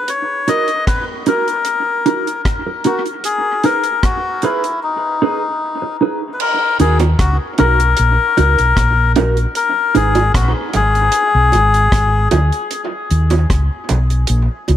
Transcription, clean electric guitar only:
0.48 D#4 F#4 A#4
1.27 D#4 F#4 A#4
2.06 D#4 F#4 A#4
2.67 muted clean electric guitar stroke
2.85 D#4 F#4 A#4
3.64 D#4 G#4 B4
4.43 D#4 G#4 B4
5.22 D#4 G#4 B4
5.82 muted clean electric guitar stroke
6.01 D#4 G#4 B4
6.80 D#4 F#4 A#4
7.59 D#4 F#4 A#4
8.37 D#4 F#4 A#4
9.16 D#4 F#4 A#4
9.95 D#4 G#4 B4

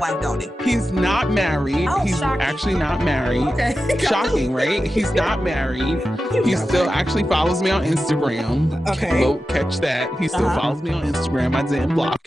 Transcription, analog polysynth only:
0.08 D4 F#4 A4 C#5
0.59 D4 F#4 A4 C#5
0.96 D4 F#4 A4 C#5
1.22 D4 F#4 A4 D5
1.73 D4 F#4 A4 C#5
2.12 D4 F#4 A4 C#5
2.49 A5 D6
2.63 F#5 C#6
2.75 F#5 B5
2.88 E5 A5
3.00 D4 E4 A4 B4
3.25 D4 E4 A4 B4
3.76 D4 E4 A4 C#5
4.15 D4 E4 A4 B4
4.66 D4 E4 A4 B4
5.03 C#4 F#4 G4 B4
5.29 C#4 F#4 G4 B4
5.79 C#4 F#4 G4 B4
6.18 C#4 F#4 G4 B4
6.69 C#4 F#4 G4 B4
7.06 E4 F#4 A4 B4
7.45 E4 F#4 A4 B4
7.96 E4 F#4 A4 B4
9.10 E4 F#4 A4 D5
9.49 E4 F#4 A4 B4
10.00 E4 F#4 A4 B4
11.13 D4 F#4 G4 B4
11.52 D4 F#4 G4 B4
12.03 D4 F#4 G4 D5

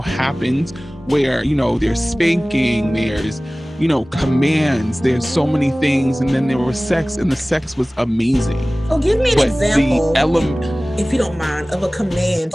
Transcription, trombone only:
1.85 A#3
2.19 G#3
3.21 D#3
4.99 A#3
5.31 C4
6.01 B3
6.35 A#3
6.71 G#3
9.11 C4
9.46 D4
10.13 C4
10.48 B3
10.83 A3

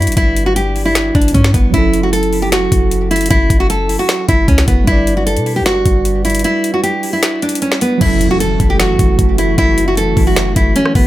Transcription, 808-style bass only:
0.07 G1
0.17 G1
1.15 G1
1.35 G2
1.54 G1
1.74 F#1
2.72 F#1
3.31 F#1
3.50 F#1
4.29 F#1
4.48 C#2
4.68 F#1
4.88 G1
5.36 B2
5.61 G1
5.86 G1
8.01 F#1
8.60 F#1
8.89 G1
8.99 F#1
9.19 F#1
9.58 F#1
10.17 F#1
10.56 F#1
10.95 F#1

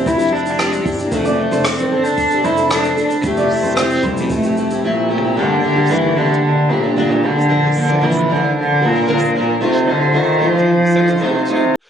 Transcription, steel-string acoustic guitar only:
Already playing: C4 D4 E4 G4
0.17 D4 E4 G4
0.32 C4 D4 E4 G4
0.44 D4 E4 G4
0.58 F3 C4 D4 E4 G4
0.84 C4 D4 E4 G4
0.98 D4 E4 G4
1.11 F3 A3 C4 D4 A4
1.38 A3 C4 D4 A4
1.52 C4 D4 A4
1.65 F3 A3 C4 D4 A4
1.92 A3 C4 D4 A4
2.31 C4 D4 A4
2.45 A3 C4 D4 A4
2.58 C4 D4 A4
2.71 F3 A3 C4 D4 A4
2.97 A3 C4 D4 A4
3.11 C4 D4 A4
3.24 F3 A3 C4 E4 G4
3.51 A3 C4 E4 G4
3.64 C4 E4 G4
3.77 F3 A3 C4 E4 G4
4.04 A3 C4 E4 G4
4.45 C4 E4 G4
4.57 A3 C4 E4 G4
4.70 C4 E4 G4
4.83 F3 A3 C4 E4 G4
5.09 A3 C4 E4 G4
5.23 C4 E4 G4
5.37 G2 D3 A3 A#3 D4 G4
5.62 A3 A#3 D4 G4
5.76 A3 A#3 D4 G4
5.89 G2 D3 A3 A#3 D4 G4
6.15 A3 A#3 D4 G4
6.29 A3 A#3 D4 G4
6.69 A3 A#3 D4 G4
6.83 A3 A#3 D4 G4
6.96 G2 D3 A3 A#3 D4 G4
7.09 A3 A#3 D4 G4
7.22 A3 A#3 D4 G4
7.36 A3 A#3 D4 G4
7.49 A#2 D3 F3 A#3 D4 A#4
7.75 F3 A#3 D4 A#4
7.87 F3 A#3 D4 A#4
8.00 A#2 D3 F3 A#3 D4 A#4
8.27 F3 A#3 D4 A#4
8.41 F3 A#3 D4 A#4
8.80 F3 A#3 D4 A#4
8.93 F3 A#3 D4 A#4
9.07 A#2 D3 F3 A#3 D4 A#4
9.21 F3 A#3 D4 A#4
9.35 F3 A#3 D4 A#4
9.47 F3 A#3 D4 A#4
9.61 A3 D#4 F4 C5
9.87 A3 D#4 F4 C5
10.00 D#4 F4 C5
10.13 A3 D#4 F4 C5
10.40 A3 D#4 F4 C5
10.54 D#4 F4 C5
10.95 A3 D#4 F4 C5
11.08 D#4 F4 C5
11.21 A3 D#4 F4 C5
11.35 D#4 F4 C5
11.48 A3 D#4 F4 C5

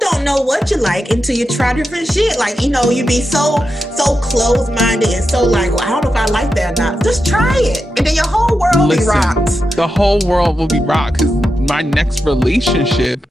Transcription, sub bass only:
4.06 G1
4.44 G1
4.80 G1
5.18 D2
5.42 G1
5.67 G1
6.03 G1
6.41 G1
6.76 G1
7.15 D2
7.39 G1
7.64 G1
7.99 G1
8.38 G1
8.73 G1
9.11 D2
9.36 G1
9.61 G1
9.96 G1
10.34 G1
10.70 G1
11.08 D2
11.33 G1
11.57 G1
11.93 G1
12.31 G1
12.67 G1

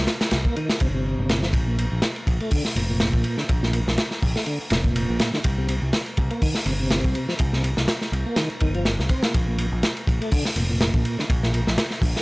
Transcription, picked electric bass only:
0.32 C2
0.81 G1
1.19 G1
1.53 A#1
1.92 A#1
2.27 A#1
2.76 F1
3.14 A#1
3.50 A#1
3.87 A#1
4.23 A#1
4.71 F1
5.09 A#1
5.45 C2
5.82 C2
6.18 C2
6.66 G1
7.04 C2
7.40 C2
7.77 C2
8.12 C2
8.61 G1
8.99 C2
9.35 A#1
9.72 A#1
10.07 A#1
10.56 F1
10.94 A#1
11.30 A#1
11.67 A#1
12.02 A#1

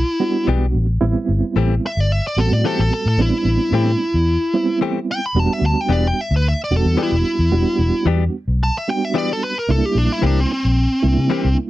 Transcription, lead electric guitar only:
Already playing: E4
1.87 E5
2.00 D5
2.12 E5
2.27 D5
2.38 A4
2.53 D5
2.65 A4
2.81 A4
2.94 A4
3.08 A4
3.22 E4
5.11 G5
5.26 B5
5.39 A5
5.53 E5
5.66 A5
5.81 G5
5.93 D5
6.07 G5
6.21 E5
6.36 B4
6.48 E5
6.64 D5
6.76 A4
7.03 E4
8.63 A5
8.78 E5
8.90 G5
9.05 E5
9.18 D5
9.33 A4
9.44 B4
9.59 A#4
9.71 A4
9.86 G4
9.98 D4
10.12 E4
10.26 D4
10.40 C4
10.52 C4

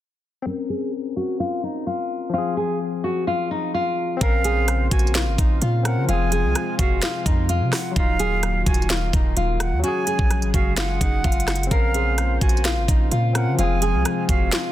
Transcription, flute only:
4.21 F5
4.91 G#5
5.85 F#5
6.09 G#5
6.79 F5
7.73 F#5
7.96 F5
8.66 G#5
9.60 F#5
9.84 G#5
10.54 F5
10.77 F#5
11.71 F5
12.41 G#5
13.35 F#5
13.59 G#5
14.29 F5

